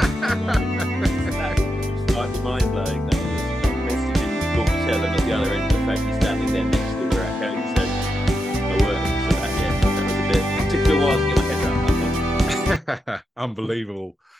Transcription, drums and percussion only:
0.02 kick, snare, closed hi-hat
0.28 closed hi-hat
0.54 kick, closed hi-hat
0.80 closed hi-hat
1.05 kick, snare, closed hi-hat
1.19 floor tom
1.31 closed hi-hat
1.57 kick, closed hi-hat
1.83 closed hi-hat
2.08 kick, snare, closed hi-hat
2.34 closed hi-hat
2.60 kick, closed hi-hat
2.86 closed hi-hat
3.12 kick, snare, closed hi-hat
3.25 floor tom
3.38 closed hi-hat
3.64 kick, closed hi-hat
3.90 closed hi-hat
4.15 kick, snare, closed hi-hat
4.41 closed hi-hat
4.54 floor tom
4.67 kick, closed hi-hat
4.93 closed hi-hat
5.18 kick, snare, closed hi-hat
5.31 floor tom
5.44 closed hi-hat
5.70 kick, closed hi-hat
5.96 closed hi-hat
6.21 kick, snare, closed hi-hat
6.47 closed hi-hat
6.73 kick, snare, crash
7.12 kick, snare, crash
7.76 kick, crash
8.02 hi-hat pedal, open hi-hat
8.28 kick, snare, hi-hat pedal, open hi-hat
8.54 hi-hat pedal, open hi-hat
8.79 kick, hi-hat pedal, open hi-hat
9.05 floor tom, hi-hat pedal, open hi-hat
9.31 kick, snare, hi-hat pedal, open hi-hat
9.57 floor tom, hi-hat pedal, open hi-hat
9.70 floor tom, open hi-hat
9.82 kick, hi-hat pedal, open hi-hat
9.96 hi-hat pedal
10.08 hi-hat pedal, open hi-hat
10.34 kick, snare, hi-hat pedal, open hi-hat
10.59 floor tom, hi-hat pedal, open hi-hat
10.85 kick, hi-hat pedal, open hi-hat
11.11 floor tom, hi-hat pedal, open hi-hat
11.37 kick, snare, hi-hat pedal, open hi-hat
11.62 floor tom, hi-hat pedal, open hi-hat
11.75 floor tom
11.88 kick, hi-hat pedal, open hi-hat
12.14 hi-hat pedal, open hi-hat
12.40 kick, snare, hi-hat pedal, open hi-hat
12.66 floor tom, hi-hat pedal, open hi-hat

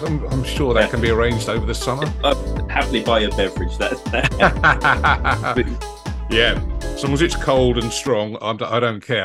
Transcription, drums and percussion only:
0.06 kick, snare, tambourine
0.31 kick, open hi-hat, tambourine
0.47 tambourine
0.56 kick, tambourine
0.81 cross-stick, open hi-hat, tambourine
0.96 tambourine
1.06 kick, snare, tambourine
1.31 open hi-hat, tambourine
1.46 tambourine
1.56 kick, tambourine
1.81 open hi-hat, tambourine
1.97 tambourine
2.06 kick, snare, tambourine
2.31 cross-stick, open hi-hat, tambourine
2.47 tambourine
2.56 kick, tambourine
2.81 open hi-hat, tambourine
2.97 tambourine
3.06 kick, snare, tambourine
3.31 open hi-hat, tambourine
3.47 tambourine
3.56 kick
3.81 open hi-hat, tambourine
3.97 tambourine
4.06 kick, snare, tambourine
4.31 kick, open hi-hat, tambourine
4.47 tambourine
4.56 kick, tambourine
4.81 cross-stick, open hi-hat, tambourine
4.95 snare, tambourine
5.06 kick, snare, tambourine
5.31 open hi-hat, tambourine
5.46 tambourine
5.56 kick, tambourine
5.81 open hi-hat, tambourine
5.97 tambourine
6.06 kick, snare, tambourine
6.31 cross-stick, open hi-hat, tambourine
6.47 tambourine
6.56 kick, tambourine
6.81 open hi-hat, tambourine
6.96 tambourine
7.06 kick, snare
7.31 open hi-hat, tambourine
7.47 tambourine
7.56 kick, tambourine
7.81 open hi-hat, tambourine
7.96 tambourine

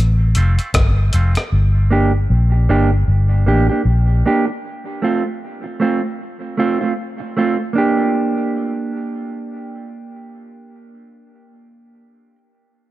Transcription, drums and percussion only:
0.35 closed hi-hat
0.59 closed hi-hat
0.74 kick, cross-stick, closed hi-hat
1.13 closed hi-hat
1.35 cross-stick, closed hi-hat

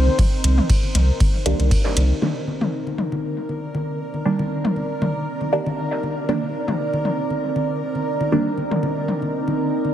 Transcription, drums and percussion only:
0.07 high conga
0.19 kick, mid tom, ride
0.44 closed hi-hat, high conga
0.58 mid tom
0.70 kick, ride
0.83 high conga
0.95 closed hi-hat, mid tom
1.20 kick, ride, high conga
1.46 closed hi-hat
1.60 closed hi-hat, high conga
1.71 kick, ride
1.97 closed hi-hat, high conga
2.22 mid tom, high conga
2.47 high conga
2.61 mid tom
2.87 high conga
2.98 mid tom
3.12 high conga
3.49 high conga
3.75 high conga
4.14 high conga
4.39 high conga
4.65 mid tom
4.76 high conga
5.02 mid tom, high conga
5.41 high conga
5.66 high conga
6.03 high conga
6.29 mid tom, high conga
6.68 mid tom, high conga
6.93 high conga
7.05 mid tom
7.30 high conga
7.56 high conga
7.95 high conga
8.21 high conga
8.58 high conga
8.71 mid tom
8.83 high conga
9.08 mid tom
9.22 high conga
9.48 high conga
9.85 high conga

